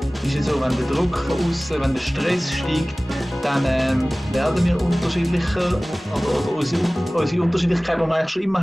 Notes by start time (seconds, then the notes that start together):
Already playing: B3
0.02 C#2 C#3 F3 C#4 G#4, kick, closed hi-hat
0.14 snare
0.25 C#3, closed hi-hat
0.36 G#3, closed hi-hat
0.47 B2, snare, closed hi-hat
0.59 C#3, closed hi-hat
0.70 C#2 C#4, snare, closed hi-hat
0.82 C#4 F4 B4, closed hi-hat
0.92 C#3, snare, closed hi-hat
1.04 kick
1.15 C#4 F4 B4, kick, closed hi-hat
1.27 C#4, snare, closed hi-hat
1.38 F3, snare, closed hi-hat
1.50 closed hi-hat
1.61 closed hi-hat
1.73 closed hi-hat
1.84 C#3 D#4, kick, closed hi-hat
1.96 snare
2.06 C#3, kick, closed hi-hat
2.18 G#3, snare, closed hi-hat
2.29 B2, snare, closed hi-hat
2.41 C#3, closed hi-hat
2.52 C#2 C#4, closed hi-hat
2.63 C#4 F4 B4, closed hi-hat
2.74 C#3, closed hi-hat
2.98 B1, kick, closed hi-hat
3.09 C#4, snare, closed hi-hat
3.20 F3, snare, closed hi-hat
3.32 C#4 F4 B4, closed hi-hat
3.43 snare, closed hi-hat
3.54 C#4 F4 B4, snare, closed hi-hat
3.65 C#2 G#2 F#3 B3, kick, closed hi-hat
3.78 snare
3.88 G#2, closed hi-hat
4.00 D#3, closed hi-hat
4.11 F#2, snare, closed hi-hat
4.23 G#2, closed hi-hat
4.34 C#2 G#3, closed hi-hat
4.45 B3 F#4 G#4, closed hi-hat
4.56 G#2, closed hi-hat
4.68 kick
4.79 B3 F#4 G#4, kick, closed hi-hat
4.91 G#3, snare, closed hi-hat
5.02 B2, snare, closed hi-hat
5.14 closed hi-hat
5.25 closed hi-hat
5.37 closed hi-hat
5.47 G#2 F#4, kick, closed hi-hat
5.59 snare, closed hi-hat
5.70 G#2, kick, closed hi-hat
5.82 D#3, snare, closed hi-hat
5.93 F#2, snare, closed hi-hat
6.04 G#2, closed hi-hat
6.16 C#2 G#3, snare, closed hi-hat
6.22 snare, closed hi-hat
6.27 B3 F#4 G#4, snare, closed hi-hat
6.33 snare, closed hi-hat
6.38 G#2, closed hi-hat
6.61 B2, closed hi-hat
6.73 F#2, snare, closed hi-hat
6.84 F#3, snare, closed hi-hat
6.96 F#2 B3 F#4 G#4, closed hi-hat
7.06 D#3, closed hi-hat
7.18 G#2 B3 F#4 G#4, closed hi-hat
7.29 F3 B3 C#4 G#4, closed hi-hat, sub drop
7.41 snare
7.52 closed hi-hat
7.64 closed hi-hat
7.74 closed hi-hat
7.87 closed hi-hat
7.97 snare, closed hi-hat
8.09 F4 B4 C#5, closed hi-hat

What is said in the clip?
ist so, wenn der Druck von außen, wenn der Stress steigt, dann ähm, werden wir unterschiedlicher oder, oder unsere, unsere Unterschiedlichkeit, die wir eigentlich schon immer